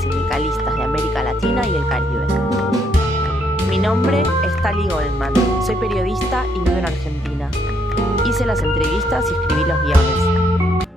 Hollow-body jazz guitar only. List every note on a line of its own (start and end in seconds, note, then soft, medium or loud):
1.43 1.61 G3 medium
1.43 1.61 A#3 medium
1.43 1.62 C#4 medium
2.29 2.69 G3 soft
2.29 2.70 A#3 soft
2.29 2.70 C#4 soft
4.04 4.23 D3 medium
4.04 4.23 F#3 medium
4.04 4.23 C4 medium
4.04 4.23 E4 medium
5.35 5.54 F#3 medium
5.35 5.54 C4 medium
5.35 5.54 F4 medium
6.66 6.85 F#3 medium
6.66 6.85 C4 medium
6.66 6.85 F4 medium
7.97 8.16 G3 soft
7.97 8.16 A#3 medium
7.97 8.17 F4 medium
7.97 8.17 A4 medium